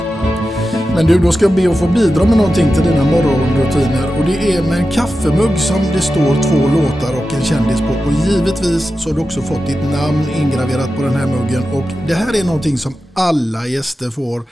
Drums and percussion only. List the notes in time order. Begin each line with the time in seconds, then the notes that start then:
0.23 taiko
0.73 taiko high
0.89 taiko high
1.06 taiko low
1.23 taiko
1.73 taiko
2.22 taiko
2.71 taiko
5.17 taiko
6.15 taiko
9.10 taiko